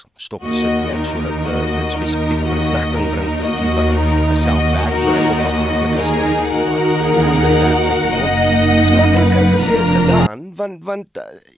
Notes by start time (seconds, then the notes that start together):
0.42 D#2 A#3 F#4 D#5
0.94 D#4 A#4
1.45 A#3 F#4 D#5
1.96 D#2 D#4 A#4
2.45 A#3 F#4 D#5
2.95 D#4 A#4
3.43 D#2 A#3 F#4 D#5
3.91 D#4 A#4
3.95 D#4
4.39 D#5
4.43 A#3 F#4
4.91 D#2 D#4 F#4 A#4
5.42 A#3 F#4 D#5
5.96 D#4 G#4 A#4
6.49 D#2 D#4 F#4 A#4 F#5
7.03 G#4
7.60 F#4
8.14 F#1 F#2 A#3 D#4 D#5
9.16 B4
9.64 F1 F2 D4 F4 A#4 A#5
10.14 G#4